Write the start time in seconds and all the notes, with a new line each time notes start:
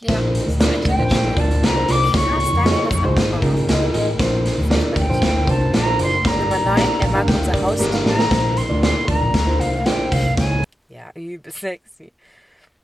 0.08 A#1 A#2 D4 F4 A#4 C5, kick, snare, closed hi-hat
0.35 closed hi-hat
0.47 D2
0.60 D4 F4 A#4 C5 D5, snare, closed hi-hat
0.85 D2 G5, kick, closed hi-hat
0.98 A#1 D4 F4 A#4 C5
1.11 kick, snare, closed hi-hat
1.37 D2 D4 F4 A#4 D5 A5, kick, closed hi-hat
1.51 closed hi-hat
1.62 C2 F4 C5 D5 A#5, snare, closed hi-hat
1.75 D4 F4 A#4 C5
1.88 C2 F4 C5 D5 D6, closed hi-hat
2.14 C#2 C#3 D#4 F4 G#4 C#5 C#6, kick, snare, closed hi-hat
2.40 closed hi-hat
2.53 F2
2.65 D#4 F4 G#4 C#5 D#5, snare, closed hi-hat
2.91 F2, kick, closed hi-hat
3.04 C#2 D#4 F4 G#4 C5
3.17 G#1, kick, snare, closed hi-hat
3.42 C#3 D#4 F4 G#4 A#4, kick, closed hi-hat
3.56 closed hi-hat
3.68 C#2 F4 G#4 D#5, snare, closed hi-hat
3.80 D#4 F4 G#4 A#4
3.93 A1 F4 G#4 D#5, closed hi-hat
4.19 A#1 A#2 D4 F4 A#4 C5, kick, snare, closed hi-hat
4.46 snare, closed hi-hat
4.58 D2
4.70 D4 F4 A#4 C5 D5, snare, closed hi-hat
4.96 D2 G5, kick, closed hi-hat
5.09 A#1 D4 F4 A#4 C5
5.22 D2, kick, snare, closed hi-hat
5.47 C2 D4 F4 A#4 C5 A5, kick, closed hi-hat
5.73 A#1 F4 C5 D5 A#5, snare, closed hi-hat
5.86 D4 F4 A#4 C5
5.99 F#1 F4 C5 D5 C6, closed hi-hat
6.25 G1 G2 D4 G4 A#4 C#5 A#5, kick, snare, closed hi-hat
6.32 D5
6.51 closed hi-hat
6.65 A#1
6.76 D4 G4 A#4 D5, snare, closed hi-hat
7.02 A#1 F5, kick, closed hi-hat
7.15 G1 D4 G4 A#4 F5
7.28 D2 G5, kick, snare, closed hi-hat
7.53 G2 D4 G4 A#4 D5, kick, closed hi-hat
7.68 closed hi-hat
7.79 G1 G4 A#4 D5 A#5, snare
7.92 D4 G4 A#4 F5, snare
8.05 A1 G4 A#4 D5 A#5, snare
8.19 snare
8.31 A#1 A#2 D4 F4 A#4 C5, kick, snare, closed hi-hat
8.57 C6, closed hi-hat
8.69 D2 D4 F4 A#4 D5
8.82 F4 C5 D5 C6, snare, closed hi-hat
9.08 D2 D4 F4 A#4 D5 A#5, kick, closed hi-hat
9.21 A#1
9.34 D2, kick, snare, closed hi-hat
9.47 D4 F4 A#4 C5
9.59 C2 F5, closed hi-hat
9.85 A#1 D4 F4 A#4 C5 D5 G5, snare, closed hi-hat
10.12 C2 F5, kick, closed hi-hat
10.37 C#2 C#3 D#4 F4 G#4 C#5 G#5, kick, snare, closed hi-hat